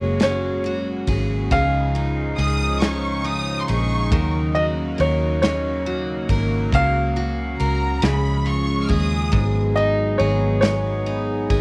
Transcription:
0.00 1.04 F#1 medium
0.00 7.99 C#3 medium
0.00 1.51 F#3 medium
0.00 1.49 G#3 medium
0.00 1.49 A#3 medium
0.00 0.63 F#4 medium
0.00 1.48 F#4 medium
0.00 1.08 G#4 medium
0.00 0.22 C#5 medium
0.20 1.98 C#4 medium
0.20 1.56 C#5 medium
0.20 snare loud
0.20 ride medium
0.64 1.61 F#4 medium
0.64 ride soft
1.07 1.49 G#1 medium
1.07 1.52 G#4 medium
1.07 kick medium
1.07 ride medium
1.51 2.34 C#2 loud
1.51 4.12 C#3 medium
1.51 4.09 F3 medium
1.51 4.10 G#3 medium
1.51 6.69 D#4 medium
1.51 2.37 G#4 medium
1.51 2.78 F5 medium
1.51 kick loud
1.51 ride medium
1.95 3.24 D#4 medium
1.95 ride soft
2.38 3.65 C#2 medium
2.38 3.68 G#4 medium
2.38 2.79 D#6 loud
2.38 ride medium
2.81 5.42 C#4 medium
2.81 3.24 C#6 medium
2.81 snare loud
2.81 ride medium
3.24 4.55 D#4 medium
3.24 3.62 D#6 loud
3.24 ride soft
3.61 3.68 C6 medium
3.68 4.10 A#1 medium
3.68 4.12 G#4 medium
3.68 4.33 C#6 medium
3.68 ride medium
4.09 4.95 D#2 medium
4.09 6.73 D#3 medium
4.09 7.98 F#3 medium
4.09 7.98 A#3 medium
4.09 4.98 A#4 medium
4.09 kick loud
4.09 ride medium
4.55 5.86 F#4 medium
4.55 4.65 D#5 medium
4.55 ride soft
4.98 6.26 D#2 medium
4.98 6.29 A#4 medium
4.98 5.40 C#5 medium
4.98 ride medium
5.42 8.93 C#4 medium
5.42 6.76 C#5 medium
5.42 snare loud
5.42 ride medium
5.86 6.82 F#4 medium
5.86 ride soft
6.29 6.70 G#1 medium
6.29 6.73 A#4 medium
6.29 kick medium
6.29 ride medium
6.72 7.56 C#2 loud
6.72 8.01 C#3 medium
6.72 8.02 F#4 medium
6.72 7.58 A#4 medium
6.72 8.00 F5 loud
6.72 kick loud
6.72 ride medium
7.16 8.12 F#4 medium
7.16 ride soft
7.59 8.01 C#2 medium
7.59 8.12 A#4 medium
7.59 7.99 A#5 medium
7.59 ride medium
8.02 8.86 C#2 loud
8.02 9.42 C#3 medium
8.02 9.32 F3 medium
8.02 9.32 G#3 medium
8.02 9.32 C#4 medium
8.02 11.61 G#4 loud
8.02 8.46 B5 medium
8.02 snare loud
8.02 ride medium
8.46 9.42 F4 medium
8.46 8.83 C#6 medium
8.46 ride soft
8.84 8.90 F6 medium
8.89 9.31 D#2 medium
8.89 9.33 G#4 medium
8.89 9.55 D#6 medium
8.89 kick medium
8.89 ride medium
9.32 10.16 G#1 medium
9.32 11.61 G#2 medium
9.32 11.61 F#3 medium
9.32 11.61 B3 medium
9.32 11.61 D#4 medium
9.32 10.19 G#4 medium
9.32 kick loud
9.32 ride medium
9.76 11.05 D#4 medium
9.76 10.21 D#5 medium
9.76 ride soft
10.18 11.46 G#1 medium
10.18 11.50 G#4 medium
10.18 10.59 C#5 medium
10.18 ride medium
10.61 11.61 B3 medium
10.61 11.61 C#5 medium
10.61 snare loud
10.61 ride medium
11.06 11.61 D#4 medium
11.06 ride soft
11.50 11.61 G#1 medium
11.50 11.61 G#4 medium
11.50 kick medium
11.50 ride medium

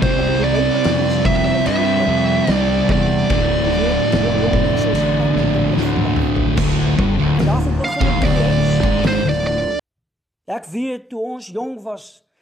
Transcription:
0.02 0.68 C2 loud
0.02 2.05 C3 medium
0.02 2.06 G3 loud
0.02 3.28 C4 medium
0.02 2.05 C4 loud
0.02 3.27 G4 medium
0.02 0.43 C5 loud
0.02 3.27 D5 loud
0.02 kick loud
0.02 crash medium
0.44 1.26 D5 loud
0.84 1.51 F2 medium
0.84 snare loud
0.84 crash medium
1.25 1.66 E5 loud
1.25 kick medium
1.66 2.00 G2 loud
1.66 3.28 C3 medium
1.66 3.28 G3 medium
1.66 3.29 C4 medium
1.66 2.54 E5 loud
1.66 crash medium
2.07 2.40 F2 medium
2.07 2.45 C3 medium
2.07 2.47 G3 medium
2.07 2.46 C4 loud
2.47 2.81 C2 medium
2.47 3.27 C3 medium
2.47 3.28 G3 medium
2.47 3.29 C4 medium
2.47 snare loud
2.47 crash medium
2.54 2.91 D5 loud
2.89 3.22 E2 loud
2.89 5.73 D5 medium
2.89 kick medium
3.29 3.96 D1 loud
3.29 5.32 D2 medium
3.29 5.33 A2 loud
3.29 6.54 D3 medium
3.29 5.32 D3 loud
3.29 6.54 A3 medium
3.29 6.55 E4 loud
3.29 kick loud
3.29 crash medium
4.12 4.78 F1 medium
4.12 snare loud
4.12 crash medium
4.53 kick medium
4.93 5.26 A1 loud
4.93 6.55 D2 medium
4.93 6.56 A2 medium
4.93 6.56 D3 loud
4.93 crash medium
5.34 5.68 A#1 medium
5.34 5.73 D2 medium
5.34 5.74 A2 medium
5.34 5.73 D3 loud
5.34 snare soft
5.74 6.55 D2 medium
5.74 6.42 D2 medium
5.74 6.55 A2 medium
5.74 6.56 D3 loud
5.74 snare medium
5.96 high tom medium
6.16 mid tom loud
6.36 floor tom medium
6.56 6.96 D1 medium
6.56 6.97 D2 loud
6.56 9.80 D3 medium
6.56 9.80 F4 medium
6.56 9.80 A4 medium
6.56 kick loud
6.56 crash loud
6.97 7.18 G1 loud
6.97 7.17 G2 loud
6.97 kick loud
7.18 7.39 D1 loud
7.18 7.38 D2 loud
7.39 7.78 D1 medium
7.39 7.72 D2 medium
7.39 snare loud
7.39 open hi-hat medium
7.84 8.22 F5 loud
8.00 8.20 D#1 loud
8.00 8.20 D#2 loud
8.00 kick loud
8.21 8.79 D1 loud
8.21 8.81 D2 loud
8.21 kick loud
8.21 open hi-hat medium
8.25 9.03 D5 medium
8.82 9.21 G#1 loud
8.82 9.22 G#2 medium
8.82 kick loud
9.03 9.25 C5 medium
9.03 snare loud
9.03 open hi-hat medium
9.25 9.63 D1 medium
9.25 9.57 D2 medium
9.29 9.46 D5 medium
9.47 9.80 D5 loud

